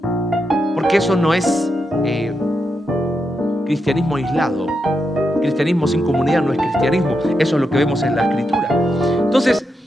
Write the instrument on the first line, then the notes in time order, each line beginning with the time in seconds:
upright piano
0.03 A#1
0.32 F5
0.50 G3 C#4 D#4 G#5
0.83 A#4 C#5 G5
0.98 A#1
1.44 G3 C#4 D#4 A#4 C#5 F5
1.91 A#1 D3 G#4 D#5
2.40 G#3 A#3 D4
2.88 F1 F4 G#4 D5
3.38 G#3 A#3 D4
3.86 C2
4.23 F#5
4.35 A#3 C4 D#4 G5
4.68 A#5
4.84 G1 A#4 D#5 G5
5.16 G4 A#4 D#5
5.34 A#3 C4 D#4
5.82 F2 A3
6.14 F5
6.28 F3 A3 D#4 G5
6.59 A5
6.74 C2 F5
6.80 A4 C5
7.05 D5
7.11 A4
7.24 F3 A3 D#4
7.71 A#1 D3
8.02 F5
8.13 F5
8.20 G#3 A#3 D4 G5
8.53 G#5
8.69 F1 F2 G#4 D5 F5
9.01 F4 G#4 D5
9.17 G#3 A#3 D4
9.47 G4 A#4 D#5